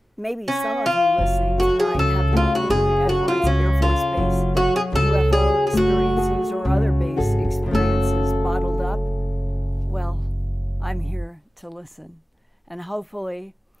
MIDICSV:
0, 0, Header, 1, 4, 480
1, 0, Start_track
1, 0, Key_signature, 3, "minor"
1, 0, Tempo, 746269
1, 764, Time_signature, 2, 2, 24, 8
1, 3170, Tempo, 815217
1, 3650, Tempo, 925926
1, 4130, Tempo, 1079137
1, 4610, Tempo, 1127820
1, 6050, Tempo, 1165049
1, 6754, End_track
2, 0, Start_track
2, 0, Title_t, "Bouzouki"
2, 0, Program_c, 0, 25
2, 308, Note_on_c, 0, 61, 70
2, 540, Note_off_c, 0, 61, 0
2, 553, Note_on_c, 0, 65, 73
2, 1024, Note_off_c, 0, 65, 0
2, 1027, Note_on_c, 0, 66, 66
2, 1144, Note_off_c, 0, 66, 0
2, 1155, Note_on_c, 0, 68, 72
2, 1269, Note_off_c, 0, 68, 0
2, 1281, Note_on_c, 0, 69, 74
2, 1519, Note_off_c, 0, 69, 0
2, 1522, Note_on_c, 0, 65, 69
2, 1634, Note_off_c, 0, 65, 0
2, 1641, Note_on_c, 0, 66, 69
2, 1737, Note_off_c, 0, 66, 0
2, 1739, Note_on_c, 0, 68, 79
2, 1985, Note_off_c, 0, 68, 0
2, 1988, Note_on_c, 0, 66, 74
2, 2105, Note_off_c, 0, 66, 0
2, 2110, Note_on_c, 0, 65, 69
2, 2225, Note_off_c, 0, 65, 0
2, 2229, Note_on_c, 0, 61, 65
2, 2443, Note_off_c, 0, 61, 0
2, 2458, Note_on_c, 0, 65, 75
2, 2902, Note_off_c, 0, 65, 0
2, 2938, Note_on_c, 0, 66, 80
2, 3056, Note_off_c, 0, 66, 0
2, 3061, Note_on_c, 0, 68, 79
2, 3093, Note_off_c, 0, 68, 0
2, 3185, Note_on_c, 0, 69, 81
2, 3402, Note_off_c, 0, 69, 0
2, 3404, Note_on_c, 0, 68, 75
2, 3589, Note_off_c, 0, 68, 0
2, 3605, Note_on_c, 0, 68, 53
2, 3650, Note_off_c, 0, 68, 0
2, 3665, Note_on_c, 0, 66, 73
2, 4349, Note_off_c, 0, 66, 0
2, 4609, Note_on_c, 0, 69, 58
2, 6083, Note_off_c, 0, 69, 0
2, 6754, End_track
3, 0, Start_track
3, 0, Title_t, "Nylon-string guitar"
3, 0, Program_c, 1, 24
3, 759, Note_on_c, 1, 54, 43
3, 1015, Note_on_c, 1, 66, 36
3, 1024, Note_on_c, 1, 69, 40
3, 1237, Note_off_c, 1, 54, 0
3, 1248, Note_on_c, 1, 49, 56
3, 1404, Note_off_c, 1, 66, 0
3, 1409, Note_off_c, 1, 69, 0
3, 1496, Note_on_c, 1, 57, 49
3, 1497, Note_on_c, 1, 66, 46
3, 1501, Note_on_c, 1, 68, 38
3, 1721, Note_off_c, 1, 49, 0
3, 1734, Note_on_c, 1, 49, 56
3, 1880, Note_off_c, 1, 66, 0
3, 1881, Note_off_c, 1, 57, 0
3, 1883, Note_off_c, 1, 68, 0
3, 1976, Note_on_c, 1, 66, 40
3, 1981, Note_on_c, 1, 68, 39
3, 1982, Note_on_c, 1, 69, 44
3, 2199, Note_off_c, 1, 49, 0
3, 2212, Note_on_c, 1, 49, 60
3, 2357, Note_off_c, 1, 66, 0
3, 2358, Note_off_c, 1, 68, 0
3, 2360, Note_off_c, 1, 69, 0
3, 2446, Note_on_c, 1, 61, 49
3, 2449, Note_on_c, 1, 68, 43
3, 2455, Note_on_c, 1, 69, 53
3, 2672, Note_off_c, 1, 49, 0
3, 2688, Note_on_c, 1, 54, 58
3, 2827, Note_off_c, 1, 61, 0
3, 2829, Note_off_c, 1, 68, 0
3, 2832, Note_off_c, 1, 69, 0
3, 2924, Note_on_c, 1, 66, 41
3, 2926, Note_on_c, 1, 69, 48
3, 3155, Note_off_c, 1, 54, 0
3, 3163, Note_on_c, 1, 49, 61
3, 3310, Note_off_c, 1, 69, 0
3, 3311, Note_off_c, 1, 66, 0
3, 3393, Note_on_c, 1, 66, 48
3, 3393, Note_on_c, 1, 68, 44
3, 3398, Note_on_c, 1, 73, 51
3, 3632, Note_off_c, 1, 49, 0
3, 3640, Note_on_c, 1, 57, 51
3, 3785, Note_off_c, 1, 68, 0
3, 3786, Note_off_c, 1, 66, 0
3, 3788, Note_off_c, 1, 73, 0
3, 3869, Note_on_c, 1, 66, 41
3, 3873, Note_on_c, 1, 69, 43
3, 3875, Note_on_c, 1, 68, 40
3, 4111, Note_off_c, 1, 57, 0
3, 4119, Note_on_c, 1, 49, 58
3, 4265, Note_off_c, 1, 66, 0
3, 4267, Note_off_c, 1, 69, 0
3, 4268, Note_off_c, 1, 68, 0
3, 4350, Note_on_c, 1, 66, 46
3, 4353, Note_on_c, 1, 68, 42
3, 4355, Note_on_c, 1, 69, 50
3, 4554, Note_off_c, 1, 66, 0
3, 4555, Note_off_c, 1, 68, 0
3, 4556, Note_off_c, 1, 69, 0
3, 4556, Note_on_c, 1, 42, 45
3, 4566, Note_off_c, 1, 49, 0
3, 4571, Note_on_c, 1, 49, 40
3, 4593, Note_on_c, 1, 57, 39
3, 4612, Note_on_c, 1, 61, 39
3, 4627, Note_on_c, 1, 66, 42
3, 4643, Note_on_c, 1, 69, 47
3, 6033, Note_off_c, 1, 42, 0
3, 6047, Note_off_c, 1, 49, 0
3, 6068, Note_off_c, 1, 57, 0
3, 6085, Note_off_c, 1, 61, 0
3, 6100, Note_off_c, 1, 66, 0
3, 6116, Note_off_c, 1, 69, 0
3, 6754, End_track
4, 0, Start_track
4, 0, Title_t, "Upright bass"
4, 0, Program_c, 2, 32
4, 762, Note_on_c, 2, 30, 70
4, 1081, Note_off_c, 2, 30, 0
4, 1253, Note_on_c, 2, 37, 72
4, 1568, Note_off_c, 2, 37, 0
4, 1736, Note_on_c, 2, 30, 74
4, 2046, Note_off_c, 2, 30, 0
4, 2210, Note_on_c, 2, 37, 74
4, 2518, Note_off_c, 2, 37, 0
4, 2684, Note_on_c, 2, 30, 81
4, 2998, Note_off_c, 2, 30, 0
4, 3170, Note_on_c, 2, 37, 83
4, 3481, Note_off_c, 2, 37, 0
4, 3644, Note_on_c, 2, 30, 77
4, 3958, Note_off_c, 2, 30, 0
4, 4121, Note_on_c, 2, 37, 76
4, 4274, Note_off_c, 2, 37, 0
4, 4359, Note_on_c, 2, 32, 62
4, 4469, Note_off_c, 2, 32, 0
4, 4475, Note_on_c, 2, 30, 62
4, 4593, Note_off_c, 2, 30, 0
4, 4603, Note_on_c, 2, 30, 78
4, 6077, Note_off_c, 2, 30, 0
4, 6754, End_track
0, 0, End_of_file